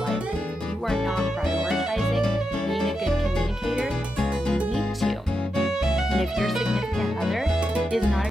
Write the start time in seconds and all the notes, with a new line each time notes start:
Already playing: B1 A4
0.06 B2 F#3 A3 D4 F#4
0.21 G#4
0.32 E2 E3 B3 D4 G#4
0.60 E3 B3 D4 G#4
0.88 A1 E3 G3 C#4 E4 A4
1.08 C#5
1.16 E3 G3 C#4 E4 A4
1.35 D5
1.42 E2 E3 G3 C#4 E4 A4 E5
1.69 E3 G3 C#4 E4 A4 F#5
1.87 E5
1.96 A1 E3 G3 C#4 E4 A4 C#5
2.14 D5
2.23 E3 G3 C#4 E4 A4
2.41 C#5
2.51 E2 E3 G3 C#4 E4 A4
2.69 A4
2.79 E3 G3 C#4 E4 A4
2.97 E5
3.06 E1 E3 B3 D4 G#4 D5
3.25 C#5
3.35 E3 B3 D4 G#4
3.51 B4
3.62 A1 E3 B3 D4 G#4
3.78 G#4
3.90 B1 E3 B3 D4 G#4
4.04 D5
4.16 C#2 C#3 G#3 B3 F4 G#4 C#5
4.32 B4
4.45 C#3 G#3 B3 F4 G#4
4.60 G#4
4.71 G#1 C#3 G#3 B3 F4 G#4
5.00 C#3 G#3 B3 F4 G#4
5.26 F#2 C#3 E3 A3 C#4 F#4
5.54 C#3 E3 A3 C#4 F#4 C#5
5.81 C#2 C#3 E3 A3 C#4 F#4 E5
5.98 F#5
6.10 C#3 E3 A3 C#4 F#4
6.26 E5
6.36 B1 B2 F#3 A3 D#4 F#4 D#5
6.55 B4
6.65 B2 F#3 A3 D#4 F#4
6.83 A4
6.91 F#2 B2 F#3 A3 D#4 F#4 G#4
7.06 G#4
7.11 A4
7.20 B2 F#3 A3 D#4 F#4 B4
7.38 E5
7.46 E2 E3 B3 D4 G#4
7.62 C#5
7.69 A4
7.75 E3 B3 D4 G#4 B4
7.91 F#4
8.02 C#2 C#3 G#3 B3 F4 G#4
8.24 A4